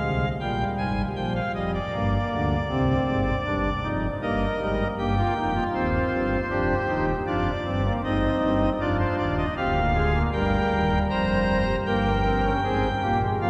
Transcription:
Already playing: G#3 F5
0.01 C2 C3
0.40 A#1 A#2 G3 G5
0.78 G#1 G#2 G#5
1.16 A#1 A#2 F3 G5
1.35 F5
1.55 F1 F2 G3 D#5
1.74 D5
1.93 G1 G2 A#3
2.31 D2 D3
2.70 C2 C3 C4
3.08 G#1 G#2
3.45 G1 G2 D4
3.84 F1 F2 D#4
4.22 G1 G2 A#3 A#4 D#5
4.60 G#1 G#2 G3
4.98 G1 G2 A#3 G4 G5
5.18 F4
5.36 F1 F2 D#4
5.55 F4
5.74 D#1 D#2 C4 C5
6.12 G1 G2
6.50 F1 F2 D4 G4
6.88 D#1 D#2 D#4
7.27 F1 F2 D4 F4 D5
7.66 G1 G2 C4
7.85 A#3
8.04 G#1 G#2 C4 D#4 D#5
8.42 G1 G2
8.80 F1 F2 D4 F4 D5
8.99 C5
9.18 D#1 D#2 D5
9.38 D#5
9.57 D1 D2 C4 G4 F5
9.76 A#3
9.95 G#3 G#4
10.14 A#3
10.33 G1 G2 G3 A#4 G5
10.71 D#1 D#2
11.10 F1 F2 C5 A#5
11.86 G1 G2 A#3 A#4 G5
12.25 C4
12.44 C#4
12.64 G#1 G#2 C4 G#4
13.02 A#1 A#2 A#3 G4
13.22 G#3
13.41 F2 F3 A#3 F4 F5

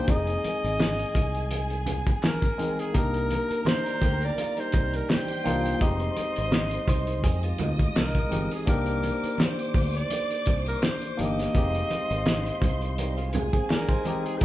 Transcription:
Already playing: A#3 D#4 C5
0.07 F1 G#3 C4 D#4 G#4 D#5 G#5, kick, closed hi-hat
0.27 closed hi-hat
0.44 muted fingered electric bass stroke, closed hi-hat, muted conga
0.64 G#1, closed hi-hat
0.80 snare, clap, high conga
0.99 closed hi-hat
1.14 C2, kick, closed hi-hat, low conga
1.35 closed hi-hat
1.51 closed hi-hat, muted conga
1.70 closed hi-hat
1.86 closed hi-hat, muted conga, low conga
2.07 kick, closed hi-hat
2.23 A#4, snare, clap, high conga
2.42 kick, closed hi-hat
2.58 G#3 C4 D#4 A#4, closed hi-hat, high conga
2.79 G#4, closed hi-hat
2.93 C2 A#3 D4 D#4 G4 A#4 A#5, kick, closed hi-hat, muted conga
2.97 A#4
3.14 closed hi-hat
3.30 closed hi-hat, muted conga
3.51 muted fingered electric bass stroke, closed hi-hat
3.65 D#4 C5, snare, clap, high conga
3.86 D4 A#4, closed hi-hat
4.01 D2 A#3 G4, kick, closed hi-hat, low conga
4.22 D5, closed hi-hat
4.38 F4, closed hi-hat, muted conga
4.57 G3 D#4 C5, closed hi-hat
4.72 C2, kick, closed hi-hat, muted conga
4.94 A#4, closed hi-hat
5.09 G4 C5 G5, snare, clap, high conga
5.28 closed hi-hat
5.44 C2 A#3 D4 D#4 F4, closed hi-hat, high conga
5.66 closed hi-hat
5.79 F1 G#3 C4 D#4 G4 C5 D#5 C6, kick, closed hi-hat
6.00 closed hi-hat
6.16 muted fingered electric bass stroke, closed hi-hat, muted conga
6.36 G#1, closed hi-hat
6.52 snare, clap, high conga
6.71 closed hi-hat
6.88 C2 D#4 C5, kick, closed hi-hat, low conga
7.07 closed hi-hat
7.24 F2 C4 G#4 D#5 D#6, kick, closed hi-hat, muted conga
7.43 G#3 F4, closed hi-hat
7.58 D2, closed hi-hat, muted conga, low conga
7.79 kick, closed hi-hat
7.96 C2 A#4, snare, clap, high conga
8.15 kick, closed hi-hat
8.29 G1 G#3 C4 D#4 G4, closed hi-hat, high conga
8.51 G#4, closed hi-hat
8.66 C2 A#3 D4 D#4 G4 C5 D5 D6, kick, closed hi-hat
8.70 A#4
8.86 closed hi-hat
9.03 closed hi-hat, muted conga
9.24 muted fingered electric bass stroke, closed hi-hat
9.38 snare, clap, high conga
9.43 C5
9.59 closed hi-hat
9.74 D2, kick, open hi-hat, low conga
9.94 D5, closed hi-hat
10.10 closed hi-hat, muted conga
10.30 closed hi-hat
10.46 C2, kick, closed hi-hat, muted conga
10.66 A#4, closed hi-hat
10.82 C5, snare, clap, high conga
11.02 closed hi-hat
11.17 G1 A#3 D4 D#4 G4 D#5, closed hi-hat, high conga
11.39 snare, closed hi-hat
11.54 F1 G#3 C4 D#4 G4 C5 F5 C6, kick, closed hi-hat
11.75 closed hi-hat
11.91 muted fingered electric bass stroke, closed hi-hat, muted conga
12.11 G#1, closed hi-hat
12.26 snare, clap, high conga
12.46 closed hi-hat
12.62 C2, kick, closed hi-hat, low conga
12.82 closed hi-hat
12.98 G3 D#4, closed hi-hat, muted conga
13.17 G#3 F4, closed hi-hat
13.33 G#4 G#5, closed hi-hat, muted conga, low conga
13.53 C4 G#4, kick, closed hi-hat
13.70 D4 A#4, snare, clap, high conga
13.89 D#4 C5, kick, closed hi-hat
14.05 G#3 C4 D#4 G4, closed hi-hat, high conga
14.26 G#4, closed hi-hat
14.38 A#3 D4 G4 C5, kick, closed hi-hat, muted conga

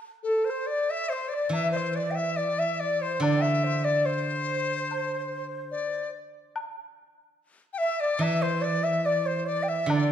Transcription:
0.23 A4
0.45 C5
0.50 C5
0.67 D5
0.90 E5
1.09 C5
1.29 D5
1.33 D5
1.49 E3 E5, high woodblock
1.56 E5
1.72 C5
1.76 C5
1.96 D5
2.10 G5
2.15 E5
2.36 D5
2.58 E5
2.74 E5
2.80 D5
3.01 C5
3.20 D3 D5, high woodblock
3.37 G5
3.42 E5
3.63 C5
3.84 D5
4.05 C5
4.91 high woodblock
5.71 D5
6.56 high woodblock
7.73 G5
7.78 E5
8.00 D5
8.19 E3 E5, high woodblock
8.41 C5
8.61 D5
8.83 E5
9.04 D5
9.25 C5
9.46 D5
9.62 G5
9.68 E5
9.86 D3 D5, high woodblock
9.91 D5

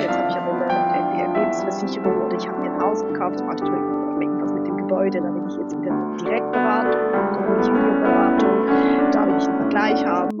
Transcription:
Already playing: G2 D3 B3 D4 D5 E5
0.08 F2 F5
0.29 F3
0.50 B3
0.70 F3 G5
0.94 D4
1.16 F3
1.35 E2 E5
1.59 G3
1.82 C4
2.04 D2 A4
2.30 F#3
2.56 C4 D4
2.76 G2
2.80 A4
3.10 D3
3.36 B3
3.61 D3 G4
3.88 D4
4.16 D3
4.42 G2
4.70 G3
4.95 B3
5.20 D3
5.45 D4
5.71 D3
5.90 D2
6.25 F#4 A4 D5
6.53 B3
6.83 A3 F#4 A4 D5
7.13 C#2 G3
7.44 A3 E4 A4 E5
7.58 B3
7.75 C#4
8.05 B3 E4 A4 E5
8.37 D2 A3
8.68 C#4 D4 A4 F#5
8.98 D4
9.28 D4 A4 F#5
9.59 A2
9.89 D4 A4 F#5

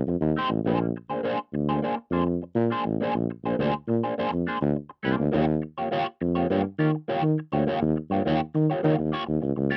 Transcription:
0.06 F2, muted clean electric guitar stroke
0.20 D#2, muted clean electric guitar stroke
0.36 A3 D#4 G4 C5
0.49 A1
0.64 A#1 A#3 D4 G#4 C5
0.81 muted clean electric guitar stroke
0.96 muted clean electric guitar stroke
1.09 D2 A#3 D4 G#4 C5
1.23 A#3 D4 G#4 C5
1.53 D2, muted clean electric guitar stroke
1.69 A#3 D4 G#4 C5
1.82 A#3 D4 G#4 C5
1.97 muted clean electric guitar stroke
2.10 F2 A#3 D4 G#4 C5
2.28 muted clean electric guitar stroke
2.42 muted clean electric guitar stroke
2.55 A#2, muted clean electric guitar stroke
2.70 A#3 D4 G#4 C5
2.85 A1
3.01 A#3 D4 G#4 C5
3.14 A#1, muted clean electric guitar stroke
3.30 muted clean electric guitar stroke
3.43 A#1 A#3 D4 G#4 C5
3.58 D2 A#3 D4 G#4 C5
3.88 A#2, muted clean electric guitar stroke
4.03 A#3 D4 G#4 C5
4.17 F2 A#3 D4 G#4 C5
4.32 F2
4.47 A#3 D4 G#4 C5
4.61 D2, muted clean electric guitar stroke
4.76 muted clean electric guitar stroke
4.90 muted clean electric guitar stroke
5.03 C2 A#3 D4 G#4 C5
5.18 D2, muted clean electric guitar stroke
5.32 D#2 A#3 F4 G4 C#5
5.47 muted clean electric guitar stroke
5.62 muted clean electric guitar stroke
5.78 F2 A#3 F4 G4 C#5
5.91 A#3 F4 G4 C#5
6.21 F2, muted clean electric guitar stroke
6.35 A#3 F4 G4 C#5
6.50 G2 A#3 F4 G4 C#5
6.64 muted clean electric guitar stroke
6.79 D#3 A#3 F4 G4 C#5
6.95 muted clean electric guitar stroke
7.08 A#3 F4 G4 C#5
7.22 D#3
7.38 muted clean electric guitar stroke
7.52 D2 A#3 F4 G4 C#5
7.67 A#3 F4 G4 C#5
7.82 D#2, muted clean electric guitar stroke
7.96 muted clean electric guitar stroke
8.10 G2 A#3 F4 G4 C#5
8.25 D#2 A#3 F4 G4 C#5
8.54 D#3, muted clean electric guitar stroke
8.70 A#3 F4 G4 C#5
8.83 D#3 A#3 F4 G4 C#5
8.98 D#2, muted clean electric guitar stroke
9.12 A#3 F4 G4 C#5
9.26 D#2, muted clean electric guitar stroke
9.41 C#2, muted clean electric guitar stroke
9.56 C#2, muted clean electric guitar stroke
9.70 A#3 F4 G4 C#5

